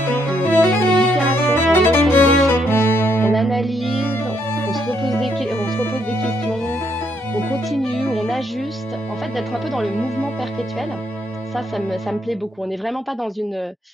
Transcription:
Already playing: cello C#3
0.07 violin B3 B4, viola B3
0.26 violin C#4 C#5, viola C#4
0.45 cello A2, violin E4 E5, viola E4
0.63 violin F#4 F#5, viola F#4
0.72 violin G#4 G#5, viola G#4
0.82 violin F#4 F#5, viola F#4
1.01 cello B2
1.19 viola C#4, violin C#4 C#5
1.37 violin D4 D5, viola D4
1.56 cello E2, violin E4 E5, viola E4
1.74 violin F#4 F#5, viola F#4
1.84 viola E4, violin E4 E5
1.93 viola D4, violin D4 D5
2.11 viola C#4, violin C#4 C#5
2.48 viola B3, violin B3 B4
2.68 cello A2, violin A3 A4, viola A3
3.82 cello A2, violin D5 F5
4.02 viola D4
4.19 viola D4, violin E5
4.37 cello A2, violin A5
4.56 viola D4
4.75 viola D4, violin G#5
4.92 cello A2, violin C#5 F#5
5.12 viola E4
5.30 viola E4, violin E5
5.48 cello A2, violin B4 D5
5.66 viola E4
5.85 viola E4
6.03 cello A2, violin F#5
6.22 viola E4
6.41 viola E4, violin E5
6.61 cello E2, violin A5
6.81 viola E4
7.00 viola E4, violin G#5
7.20 cello A2, violin F#5
7.42 viola E4
7.62 viola E4, violin E5
7.84 cello A2, violin D5
7.92 violin E5
8.00 violin D5
8.05 viola E4
8.28 viola E4
8.52 cello A2, viola E4, violin A4 C#5

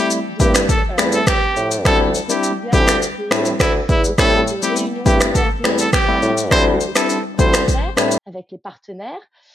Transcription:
Already playing: tine electric piano G3 A3 C4 E4
0.10 shaker
0.40 bassoon G2, tine electric piano G3 A3 C4 E4, trumpet G4, kick, shaker
0.55 finger snap, cross-stick, shaker
0.69 trumpet A4, kick, shaker
0.98 bassoon E2, tine electric piano G3 A3 C4 E4, finger snap, cross-stick, shaker
1.12 trumpet A4, shaker
1.27 trumpet G4, finger snap, kick, cross-stick, shaker
1.56 bassoon A2, shaker
1.71 shaker
1.85 bassoon D2, tine electric piano G3 C4 D4 E4, trumpet A4, finger snap, kick, cross-stick, shaker
2.15 shaker
2.29 tine electric piano G3 C4 D4 E4, trumpet G4, shaker
2.43 shaker
2.72 bassoon D2, tine electric piano G3 C4 D4 E4, trumpet G4, kick, shaker
2.88 finger snap, cross-stick, shaker
3.02 shaker
3.31 bassoon A2, tine electric piano G3 C4 D4 E4, finger snap, cross-stick, shaker
3.45 shaker
3.60 bassoon D2, trumpet E4, finger snap, kick, cross-stick, shaker
3.89 bassoon E2, trumpet E4, kick, shaker
4.04 shaker
4.18 bassoon A2, tine electric piano G3 A3 C4 E4, trumpet A4, finger snap, kick, cross-stick, shaker
4.47 shaker
4.62 tine electric piano G3 A3 C4 E4, trumpet G4, shaker
4.76 shaker
5.06 bassoon G2, tine electric piano G3 A3 C4 E4, trumpet G4, kick, shaker
5.21 finger snap, cross-stick, shaker
5.35 trumpet A4, kick, shaker
5.64 bassoon E2, tine electric piano G3 A3 C4 E4, finger snap, cross-stick, shaker
5.78 trumpet A4, shaker
5.93 trumpet G4, finger snap, kick, cross-stick, shaker
6.08 tine electric piano G3 A3 C4 E4
6.22 bassoon A2, shaker
6.37 shaker
6.51 bassoon D2, tine electric piano G3 C4 D4 E4, trumpet C5, finger snap, kick, cross-stick, shaker
6.81 shaker
6.95 tine electric piano G3 C4 D4 E4, trumpet A4, finger snap, cross-stick, shaker
7.09 shaker
7.38 bassoon D2, tine electric piano G3 C4 D4 E4, trumpet C5, kick, shaker
7.54 finger snap, cross-stick, shaker
7.68 kick, shaker
7.97 bassoon A2, tine electric piano G3 C4 D4 E4, finger snap, cross-stick, shaker
8.11 shaker

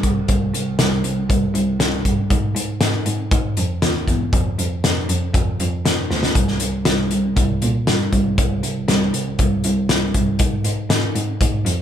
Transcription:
0.03 cello C2, kick, closed hi-hat
0.28 cello C2, kick, closed hi-hat
0.54 cello C2, closed hi-hat
0.79 cello C2, snare, closed hi-hat
1.04 cello C2, closed hi-hat
1.29 cello C2, kick, closed hi-hat
1.54 cello C2, closed hi-hat
1.80 cello C2, snare, closed hi-hat
2.05 cello G2, kick, closed hi-hat
2.30 cello G#2, kick, closed hi-hat
2.55 cello G#2, closed hi-hat
2.81 cello G#2, snare, closed hi-hat
3.06 cello G#2, closed hi-hat
3.31 cello G#2, kick, closed hi-hat
3.57 cello F2, closed hi-hat
3.82 cello D#2, snare, closed hi-hat
4.08 cello E2, kick, closed hi-hat
4.33 cello F2, kick, closed hi-hat
4.58 cello F2, closed hi-hat
4.84 cello F2, snare, closed hi-hat
5.09 cello F2, closed hi-hat
5.34 cello F2, kick, closed hi-hat
5.60 cello F2, closed hi-hat
5.85 cello F2, snare, closed hi-hat
6.10 cello D2, snare
6.23 snare
6.35 cello C2, kick, closed hi-hat
6.48 snare
6.60 cello C2, closed hi-hat
6.85 cello C2, snare, closed hi-hat
7.11 cello C2, closed hi-hat
7.36 cello C2, kick, closed hi-hat
7.62 cello A#2, closed hi-hat
7.87 cello G2, snare, closed hi-hat
8.12 cello C2, kick, closed hi-hat
8.38 cello C2, kick, closed hi-hat
8.63 cello C2, closed hi-hat
8.88 cello C2, snare, closed hi-hat
9.13 cello C2, closed hi-hat
9.39 cello C2, kick, closed hi-hat
9.64 cello C2, closed hi-hat
9.89 cello C2, snare, closed hi-hat
10.14 cello C2, kick, closed hi-hat
10.39 cello G#2, kick, closed hi-hat
10.64 cello G#2, closed hi-hat
10.90 cello G#2, snare, closed hi-hat
11.15 cello G#2, closed hi-hat
11.41 cello G#2, kick, closed hi-hat
11.65 cello F2, closed hi-hat

